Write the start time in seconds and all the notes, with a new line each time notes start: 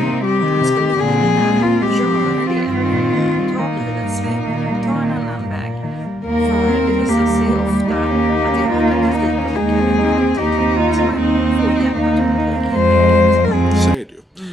Already playing: C4 D#4
0.03 A#3
0.23 G3 G4
0.43 D#3
0.61 C3
0.79 D#3
0.99 A#2 D3 C4 G#4
1.20 F3
1.39 G#3
1.60 A#3 F4
1.81 G#3 G4
2.03 F3
2.24 D3
2.46 F3 F4
2.69 G2 D#3 F4
2.93 A#2
3.15 D#3
3.37 G3
3.58 D#3 A#3 D#4
3.81 A#2
4.03 G2
4.26 A#2
4.47 A#2 D#3
4.70 G3
4.94 D#3
5.16 A#2
5.39 G2
5.61 A#2
5.83 D#3
6.06 G3
6.25 D#2 A#3 A#4
6.47 G3
6.67 A#3 C4
6.88 G3
7.08 D#2 A#3 G4
7.28 G3
7.49 G3 A#3
7.69 G3
7.88 D#2 A#3 D#4 G4
8.10 C#4
8.29 D#4
8.49 C#4
8.69 D#2 D#4 F4
8.92 C#4
9.12 D#4
9.39 C#4
9.56 D#2 G#3 G#4
9.60 D#4
9.80 C4
9.98 C4 D#4
10.18 C4
10.37 D#2 D#4 G4
10.58 C4
10.76 D#4 F4
10.99 C4
11.16 D#2 C4 D#4
11.38 C4
11.59 D#4
11.80 C4
11.96 D#2 A#3 D#4
12.20 C4
12.38 D#4
12.56 C4
12.73 F2 F3 G#3 C5
12.94 G#3
13.12 F3
13.33 G#3
13.45 A#4
13.52 F2 F3 C4 G#4
13.71 G#3
13.91 F3